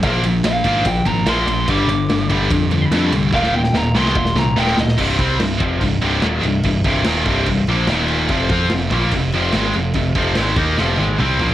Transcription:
<<
  \new Staff \with { instrumentName = "Lead electric guitar" } { \time 4/4 \key c \minor \tempo 4 = 145 r4 f''8 f''8 g''8 bes''8 c'''4 | d'''2. r4 | f''8 g''8 bes''8 c'''4 bes''8 g''8 ees''8 | r1 |
r1 | r1 | r1 | }
  \new Staff \with { instrumentName = "Distorted electric guitar" } { \clef bass \time 4/4 \key c \minor <bes, f bes>8 <bes, f>8 <bes, f>8 <bes, f bes>8 <bes, f>8 <bes, f>8 <bes, f bes>8 <bes, f>8 | <g, d g>8 <g, d>8 <g, d>8 <g, d g>8 <g, d>8 <g, d>8 <g, d g>8 <g, d>8 | <ees, bes, ees>8 <ees, bes,>8 <ees, bes,>8 <ees, bes, ees>8 <ees, bes,>8 <ees, bes,>8 <ees, bes, ees>8 <ees, bes,>8 | <c, g, c>8 <c g c'>8 <c, g,>8 <f, c f>8 <c, g,>8 <c, g, c>8 <ees, bes, ees>8 <c, g,>8 |
<c, g,>8 <c, g, c>8 <ees, bes, ees>8 <c, g, c>8 <c, g,>8 <bes, f bes>8 <ees, bes, ees>4 | <f, c f>8 <f c' f'>8 <f, c>8 <bes, f bes>8 <f, c>8 <f, c f>8 <aes, ees aes>8 <f, c>8 | <f, c>8 <f, c f>8 <aes, ees aes>8 <ees bes ees'>8 <f, c f>8 <aes, ees aes>8 <c g c'>8 <bes, f bes>8 | }
  \new Staff \with { instrumentName = "Distorted electric guitar" } { \clef bass \time 4/4 \key c \minor <bes, f bes>8 <bes, f>8 <bes, f>8 <bes, f bes>8 <bes, f>8 <bes, f>8 <bes, f bes>8 <bes, f>8 | <g, d g>8 <g, d>8 <g, d>8 <g, d g>8 <g, d>8 <g, d>8 <g, d g>8 <g, d>8 | <ees, bes, ees>8 <ees, bes,>8 <ees, bes,>8 <ees, bes, ees>8 <ees, bes,>8 <ees, bes,>8 <ees, bes, ees>8 <ees, bes,>8 | <c, g, c>8 <c g c'>8 <c, g,>8 <f, c f>8 <c, g,>8 <c, g, c>8 <ees, bes, ees>8 <c, g,>8 |
<c, g,>8 <c, g, c>8 <ees, bes, ees>8 <c, g, c>8 <c, g,>8 <bes, f bes>8 <ees, bes, ees>4 | <f, c f>8 <f c' f'>8 <f, c>8 <bes, f bes>8 <f, c>8 <f, c f>8 <aes, ees aes>8 <f, c>8 | <f, c>8 <f, c f>8 <aes, ees aes>8 <ees bes ees'>8 <f, c f>8 <aes, ees aes>8 <c g c'>8 <bes, f bes>8 | }
  \new Staff \with { instrumentName = "Picked electric bass" } { \clef bass \time 4/4 \key c \minor bes,,8 bes,,8 bes,,8 aes,,8 bes,,8 aes,,8 bes,,8 bes,,8 | g,,8 g,,8 g,,8 g,,8 f,4 f,8 c,8 | ees,,8 ees,,8 ees,,8 c,8 ees,,8 c,8 ees,,8 d,,8 | c,,8 c,8 c,,8 f,,8 c,,8 c,,8 ees,,8 c,,8 |
c,,8 c,,8 ees,,8 c,,8 c,,8 bes,,8 ees,,4 | f,,8 f,8 f,,8 bes,,8 f,,8 f,,8 aes,,8 f,,8 | f,,8 f,,8 aes,,8 ees,8 f,,8 aes,,8 c,8 bes,,8 | }
  \new DrumStaff \with { instrumentName = "Drums" } \drummode { \time 4/4 <bd cymr>8 cymr8 <cymr sn>8 <bd cymr>8 <bd cymr>8 <bd cymr>8 <cymr sn>8 cymr8 | <bd cymr>8 cymr8 <cymr sn>8 <bd cymr>8 <bd cymr>8 cymr8 <cymr sn>8 <cymr sn>8 | <bd sn>16 sn8 sn16 sn8 sn16 sn16 bd16 sn16 sn8 sn16 sn16 sn16 sn16 | <cymc bd>8 <cymc bd>8 <cymc sn>8 <cymc bd>8 <cymc bd>8 cymc8 <cymc sn>8 cymc8 |
<cymc bd>8 <cymc bd>8 <cymc sn>8 <cymc bd>8 <cymc bd>8 cymc8 <cymc sn>8 cymc8 | <cymc bd>8 <cymc bd>8 <cymc sn>8 <cymc bd>8 <cymc bd>8 cymc8 <cymc sn>8 cymc8 | <cymc bd>8 <cymc bd>8 <cymc sn>8 <cymc bd>8 sn8 tommh16 tommh16 toml8 tomfh16 tomfh16 | }
>>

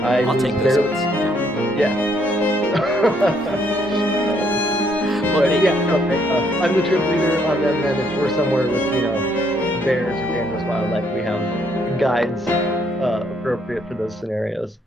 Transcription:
<<
  \new Staff \with { instrumentName = "Violin" } { \time 4/4 \key f \minor \tempo 4 = 137 c''4 c''4 f''8 ees''8 des''8 bes'8 | c''8 ees''8 des''8 c''8 bes'8 c''8 des''4 | ees''4 ees''4 aes''4. r8 | c''8 ees''8 des''8 c''8 bes'4 des''8 c''8 |
bes'8 des''8 c''8 bes'8 aes'4 c''4 | des''8 ees''8 des''8 c''8 bes'8 aes'8 g'4 | g'4 f'2~ f'8 r8 | f'8 r2. r8 | }
  \new Staff \with { instrumentName = "Grand piano" } { \time 4/4 \key f \minor aes,8 <c' f' aes'>8 <c' f' aes'>8 <c' f' aes'>8 aes,8 <c' f' aes'>8 <c' f' aes'>8 <c' f' aes'>8 | aes,8 <c' ees' aes'>8 <c' ees' aes'>8 <c' ees' aes'>8 bes,8 <bes des' g'>8 <bes des' g'>8 <bes des' g'>8 | c,8 <aes ees' aes'>8 <aes ees' aes'>8 <aes ees' aes'>8 c,8 <aes ees' aes'>8 <aes ees' aes'>8 <aes ees' aes'>8 | f,8 <f f' aes'>8 <f f' aes'>8 <f f' aes'>8 des,8 <f f' bes'>8 <f f' bes'>8 <f f' bes'>8 |
ees,8 <g ees' bes'>8 <g ees' bes'>8 <g ees' bes'>8 c,8 <aes ees' c''>8 <aes ees' c''>8 <aes ees' c''>8 | bes,,8 <g des' des''>8 <g des' des''>8 <g des' des''>8 c,8 <aes f' c''>8 c,8 <bes e' c''>8 | f,8 <aes f' c''>8 <aes f' c''>8 <aes f' c''>8 c,8 <aes f' c''>8 <aes f' c''>8 <aes f' c''>8 | <f, f aes f' c'' f''>8 r2. r8 | }
  \new Staff \with { instrumentName = "Viola" } { \time 4/4 \key f \minor c'4 c'4 f'8 ees'8 des'8 bes8 | ees'2 g'4 f'8 ees'8 | ees'4 c'4 f'4 ees'8 c'8 | ees'2 des'4 des'4 |
ees'4 ees'4 f'4 ees'4 | des'4 des'4 c'4 bes4 | aes4 aes8 c'8 bes8 aes8 g4 | aes8 r2. r8 | }
  \new Staff \with { instrumentName = "Cello" } { \clef bass \time 4/4 \key f \minor c4 c4 f8 ees8 des8 bes,8 | aes2 g4 bes4 | aes8 g8 aes8 bes8 aes2 | g4 f4 bes4 aes4 |
g4 g4 aes8 f8 ees4 | g4 g4 f4 e4 | f4 f2~ f8 r8 | f8 r2. r8 | }
>>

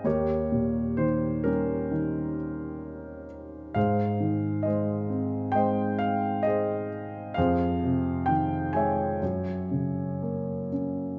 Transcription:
<<
  \new Staff \with { instrumentName = "Grand piano" } { \time 4/4 \key aes \major \tempo 4 = 65 << { des''4 c''8 bes'2 r8 | f''4 ees''4 g''8 f''8 ees''4 | f''4 g''8 aes''2 r8 | } \\ { <g' bes'>4. <des' g'>2 r8 | <aes' c''>4 <aes' c''>4 <c'' ees''>4 <aes' c''>4 | <aes' c''>4. <des'' fes''>2 r8 | } >> }
  \new Staff \with { instrumentName = "Grand piano" } { \clef bass \time 4/4 \key aes \major ees,8 bes,8 ees8 g8 ees2 | aes,8 ees8 aes8 c'8 aes2 | f,8 c8 ees8 aes8 ges,8 des8 bes8 des'8 | }
>>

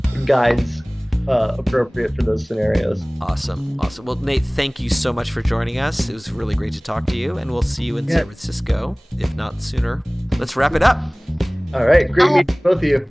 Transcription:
<<
  \new Staff \with { instrumentName = "Fingered electric bass" } { \clef bass \time 4/4 \key ees \minor \tempo 4 = 111 b,,8 r16 b,,16 dis,8 aes,,8 bes,,8 bes,,8 bes,16 r16 bes,,16 des,16 | ees,8 r16 ees,16 ges,8 ees,8 des,16 des,16 des8 r8 bes,,8 | b,,8 r16 b,,16 dis,8 aes,,8 bes,,8 bes,,8 bes,16 r16 bes,,16 des,16 | ees,8 r16 ees,16 ges,8 ees,8 des,16 des,16 des8 r8 bes,,8 |
b,,8 r16 b,,16 dis,8 aes,,8 bes,,8 bes,,8 bes,16 r16 bes,,16 des,16 | ees,8 r16 ees,16 ges,8 ees,8 des,16 des,16 des8 r8 bes,,8 | }
  \new DrumStaff \with { instrumentName = "Drums" } \drummode { \time 4/4 <cymc bd>8 hho16 hh16 <hh bd sn>8 hho16 hh16 <hh bd>8 hho16 hh16 <hh bd sn>8 hho16 hh16 | <hh bd>8 hho16 hh16 <hh bd sn>8 hho16 hh16 <hh bd>8 hho16 hh16 <hh bd sn>8 hho16 hh16 | <hh bd>8 hho16 hh16 <hh bd sn>8 hho16 hh16 <hh bd>8 hho16 hh16 <hh bd sn>8 hho16 hh16 | <hh bd>8 hho16 hh16 <hh bd sn>8 hho16 hh16 <hh bd>8 hho16 hh16 <hh bd sn>8 hho16 hh16 |
<hh bd>8 hho16 hh16 <hh bd sn>8 hho16 hh16 <hh bd>8 hho16 hh16 <hh bd sn>8 hho16 hh16 | <hh bd>8 hho16 hh16 <hh bd sn>8 hho16 hh16 <hh bd>8 hho16 hh16 <hh bd sn>8 hho16 hh16 | }
>>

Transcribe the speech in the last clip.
guides uh, appropriate for those scenarios. Awesome, awesome. Well, Nate, thank you so much for joining us. It was really great to talk to you, and we'll see you in yeah. San Francisco, if not sooner. Let's wrap it up. All right, great uh, meeting both of you.